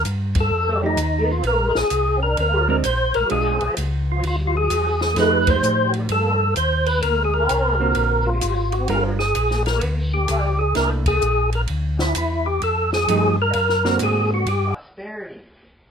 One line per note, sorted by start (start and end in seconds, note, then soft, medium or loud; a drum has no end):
0.05 0.50 G2 medium
0.05 hi-hat pedal medium
0.05 ride medium
0.35 kick medium
0.35 ride medium
0.40 0.82 A4 medium
0.51 0.96 F2 medium
0.82 0.97 F3 medium
0.82 0.97 A3 medium
0.82 0.97 D#4 medium
0.82 1.32 D#4 medium
0.82 0.97 G4 medium
0.97 1.43 D#2 medium
0.97 hi-hat pedal medium
0.97 ride medium
1.32 1.45 F4 medium
1.43 1.73 A#1 medium
1.43 1.78 A#4 medium
1.43 ride medium
1.75 1.84 A#1 soft
1.75 2.20 G#4 loud
1.75 snare soft
1.90 2.36 C2 medium
1.90 hi-hat pedal medium
1.90 ride medium
2.23 2.37 A#4 medium
2.37 2.83 D2 medium
2.37 2.68 A#4 loud
2.37 ride medium
2.68 2.83 G#3 medium
2.68 2.83 C4 medium
2.68 2.84 D4 medium
2.68 2.77 A#4 medium
2.84 3.13 A#1 medium
2.84 3.16 C5 medium
2.84 hi-hat pedal medium
2.84 ride medium
3.14 3.24 A#1 soft
3.14 3.30 A#4 medium
3.14 ride soft
3.30 3.60 B1 medium
3.30 3.58 G#3 medium
3.30 3.59 D4 medium
3.30 3.59 F4 medium
3.30 3.75 G#4 medium
3.30 ride medium
3.61 3.70 B1 soft
3.61 ride soft
3.77 4.23 C#2 medium
3.77 hi-hat pedal medium
3.77 ride medium
4.12 4.25 F4 medium
4.23 4.69 D2 medium
4.23 4.36 F4 medium
4.23 ride medium
4.47 4.56 F4 medium
4.57 5.01 G#4 medium
4.70 5.16 E2 medium
4.70 hi-hat pedal medium
4.70 ride medium
5.01 5.18 G#4 medium
5.01 snare soft
5.16 5.62 F2 medium
5.16 6.47 F3 medium
5.16 6.48 A3 medium
5.16 6.48 D#4 medium
5.16 6.48 G4 medium
5.16 5.50 B4 loud
5.16 snare soft
5.16 ride medium
5.47 5.92 C5 loud
5.47 kick medium
5.47 ride medium
5.63 6.09 A2 medium
5.63 hi-hat pedal medium
5.94 ride soft
6.09 6.55 G2 medium
6.09 6.54 A4 loud
6.09 ride medium
6.56 7.02 D#2 medium
6.56 6.89 C5 medium
6.56 hi-hat pedal soft
6.56 ride medium
6.86 7.02 B4 medium
6.86 ride soft
7.02 7.48 D2 medium
7.02 7.23 A#4 medium
7.02 ride medium
7.25 7.34 G#4 medium
7.34 8.30 A#4 medium
7.49 7.95 C2 medium
7.49 hi-hat pedal medium
7.49 ride medium
7.80 8.40 D3 medium
7.80 8.39 A#3 medium
7.80 8.40 C4 medium
7.80 8.40 F#4 medium
7.95 8.41 A#1 medium
7.95 ride medium
8.27 8.75 F4 medium
8.41 8.88 G#1 medium
8.41 hi-hat pedal medium
8.41 ride medium
8.72 8.88 F#4 medium
8.72 ride soft
8.88 9.34 G1 medium
8.88 9.17 G3 medium
8.88 9.17 D4 medium
8.88 9.17 F4 medium
8.88 9.17 A#4 medium
8.88 9.04 A#4 medium
8.88 ride medium
9.19 9.63 G#4 medium
9.19 snare soft
9.35 9.81 A#1 medium
9.35 hi-hat pedal medium
9.35 ride medium
9.51 snare soft
9.66 9.81 A#4 medium
9.66 snare soft
9.66 ride soft
9.81 10.28 D2 medium
9.81 ride medium
10.14 10.61 G4 medium
10.28 10.74 C#2 medium
10.28 hi-hat pedal soft
10.28 ride medium
10.59 10.75 G#4 medium
10.75 11.21 C2 medium
10.75 11.03 A#3 medium
10.75 11.03 D4 medium
10.75 11.03 E4 medium
10.75 10.90 A#4 loud
10.75 snare soft
10.75 ride medium
11.06 11.50 G#4 medium
11.06 kick medium
11.06 ride medium
11.21 11.67 A#1 medium
11.21 hi-hat pedal medium
11.53 11.62 A#4 medium
11.53 ride soft
11.68 12.14 D2 medium
11.68 ride medium
11.99 12.17 E4 medium
11.99 snare medium
12.15 12.60 E2 medium
12.15 12.48 E4 medium
12.15 hi-hat pedal medium
12.15 ride medium
12.46 12.62 G4 medium
12.62 13.07 F2 medium
12.62 12.91 A4 medium
12.62 ride medium
12.93 13.36 G#4 loud
12.93 snare soft
13.08 13.53 G2 medium
13.08 13.35 F3 medium
13.08 13.36 A3 medium
13.08 13.36 D#4 medium
13.08 13.36 G4 medium
13.08 hi-hat pedal medium
13.08 ride medium
13.42 13.98 A#4 loud
13.53 14.00 F#2 medium
13.53 ride medium
13.69 snare soft
13.85 14.44 D3 medium
13.85 14.44 A#3 medium
13.85 14.44 C4 medium
13.85 14.44 F#4 medium
13.85 snare soft
13.99 14.46 G#2 medium
13.99 hi-hat pedal medium
13.99 ride medium
14.03 14.31 G#4 medium
14.34 14.49 F#4 medium
14.46 14.75 G2 medium
14.46 14.75 G4 medium
14.46 ride medium